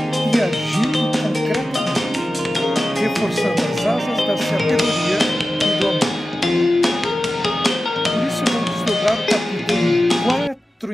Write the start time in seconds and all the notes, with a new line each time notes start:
Already playing: D#2 D#3 C4 D#4 G4 G#4
0.13 G#4 C5, closed hi-hat
0.33 C4 A#4, snare, closed hi-hat
0.43 D#4
0.53 D#2 D#3 D#5, kick, closed hi-hat
0.73 G4, closed hi-hat
0.84 D#3, kick
0.94 D#2 C5, kick, closed hi-hat
1.13 D#2, snare, closed hi-hat
1.35 C4 A#4, closed hi-hat
1.45 D#4
1.54 C#2 C#3 C4, kick, closed hi-hat
1.74 C#2 F4 D#5, closed hi-hat
1.85 snare
1.95 D#4 C5, snare, closed hi-hat
2.14 C#2 F3 A#4, kick, closed hi-hat
2.35 closed hi-hat
2.39 F4
2.45 G#1, kick
2.55 C#3 A#4, kick, closed hi-hat
2.76 C#3 D#5, snare, closed hi-hat
2.96 C3 G#4, closed hi-hat
3.15 A#1 A#2 G#3, kick, closed hi-hat
3.36 G#4 B4, closed hi-hat
3.57 D4 A#4, snare, closed hi-hat
3.77 A#1 F3 D5, kick, closed hi-hat
3.98 G#2 D#3 C4 D#4 G4
4.19 G#4 C5
4.38 D#4, snare
4.49 high tom
4.58 D#3 A#4, mid tom
4.69 floor tom
4.79 F1 D#5, kick, crash
5.01 F1
5.20 C5, snare, crash
5.41 F1, kick
5.60 D#5, kick, crash
5.82 C5, kick
6.01 G#4, snare, crash
6.33 F1
6.42 F2 F4, kick, crash
6.63 F1
6.83 G#4, snare, crash
7.04 A#4, kick
7.24 kick, crash
7.45 F1 G#4, kick
7.64 C5, snare, crash
7.86 A#4
7.96 G#1
8.05 A#1 D#5, kick, crash
8.28 A#1
8.46 C#5, snare, crash
8.67 A#1, kick
8.87 D#5, kick, crash
9.08 C5, kick
9.28 G#4, snare, crash
9.59 A#1
9.69 A#2 F4, kick, crash
9.88 A#1
10.10 G#4, snare, crash
10.30 A#4, kick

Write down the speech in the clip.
e agindo concretamente, reforçando as asas da sabedoria e do amor. Por isso eu vou desdobrar o capítulo em quatro